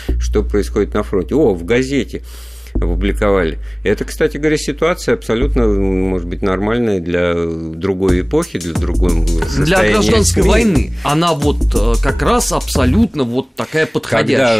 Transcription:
0.09 2.72 A#1 medium
2.75 5.39 G#1 medium
5.42 6.75 G#1 medium
8.09 8.24 A#1 loud
8.09 kick loud
8.09 open hi-hat medium
8.09 cabasa soft
8.42 open hi-hat soft
8.42 cabasa medium
8.61 open hi-hat soft
8.61 cabasa soft
8.75 kick loud
8.75 open hi-hat medium
8.75 cabasa soft
8.94 9.06 G#1 medium
8.94 cabasa soft
9.08 9.95 F1 medium
9.08 open hi-hat soft
9.08 cabasa medium
9.27 open hi-hat soft
9.27 cabasa soft
9.42 kick loud
9.42 cross-stick medium
9.42 open hi-hat medium
9.42 cabasa soft
9.61 cabasa soft
9.76 open hi-hat medium
9.76 cabasa medium
9.94 10.06 A#1 loud
9.94 open hi-hat soft
9.94 cabasa soft
10.09 10.37 F2 medium
10.09 kick loud
10.09 cabasa soft
10.42 10.58 A#1 medium
10.42 open hi-hat soft
10.42 cabasa medium
10.51 open hi-hat medium
10.60 open hi-hat soft
10.60 cabasa soft
10.75 10.91 A#1 medium
10.75 kick loud
10.75 open hi-hat medium
10.75 cabasa soft
11.09 open hi-hat soft
11.09 cabasa medium
11.27 open hi-hat soft
11.27 cabasa soft
11.42 kick loud
11.42 open hi-hat medium
11.42 cabasa soft
11.61 11.73 G#1 medium
11.61 cabasa soft
11.75 12.62 F1 medium
11.75 open hi-hat soft
11.75 cabasa medium
11.94 open hi-hat soft
11.94 cabasa soft
12.09 kick loud
12.09 cross-stick medium
12.09 open hi-hat medium
12.09 cabasa soft
12.28 cabasa soft
12.42 open hi-hat medium
12.42 cabasa medium
12.61 12.73 A#1 medium
12.61 open hi-hat soft
12.61 cabasa soft
12.75 13.03 F2 medium
12.75 kick loud
12.75 cabasa soft

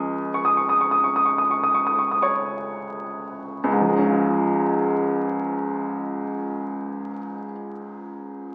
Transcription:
0.00 3.58 C#2 soft
0.00 3.59 F3 soft
0.00 3.59 C#4 soft
0.00 3.60 G#4 soft
0.00 0.29 D#5 medium
0.00 0.29 G#5 medium
0.00 0.33 D#6 medium
0.34 0.46 C#6 soft
0.45 0.57 D#6 soft
0.57 0.69 C#6 soft
0.69 0.80 D#6 soft
0.81 0.92 C#6 soft
0.91 1.03 D#6 soft
1.04 1.16 C#6 soft
1.16 1.28 D#6 soft
1.26 1.38 C#6 soft
1.38 1.51 D#6 soft
1.51 1.63 C#6 soft
1.63 1.76 D#6 soft
1.74 1.87 C#6 soft
1.87 2.00 D#6 soft
1.99 2.12 C#6 soft
2.11 2.25 D#6 soft
2.22 3.02 C#5 soft
2.22 3.05 C#6 medium
3.64 7.09 C#2 medium
3.72 7.18 G#2 soft
3.80 7.26 F3 soft
3.89 7.35 G#3 soft
3.98 7.44 C#4 soft
4.07 7.52 F4 soft

